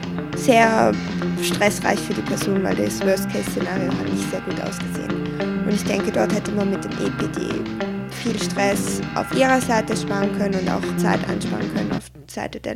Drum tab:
RD |b-b-b--bb-b-b-bb|b-bbb---b-bbb-bb|b-b-b--bb-b-b-bb|b-bbb---b-bbb-bb|
HH |------o---------|------o---------|------o---------|------o---------|
SD |---o---o--ooo-oo|--oo---oo-ooo---|------oo--oo--o-|--oo---o--oo--o-|
BD |o-oo---o--oo----|o-oo---o--oo----|o-oo---o--oo----|o-oo---o--oo----|

RD |b-b-b--bb-b-----|
HH |------o---------|
SD |--oo---oo-oooooo|
BD |o-oo---o--oo----|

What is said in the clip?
sehr stressreich für die Person, weil das Worst Case Szenario hat nicht sehr gut ausgesehen. Und ich denke, dort hätte man mit dem EPD viel Stress auf ihrer Seite sparen können und auch Zeit einsparen können auf Seite der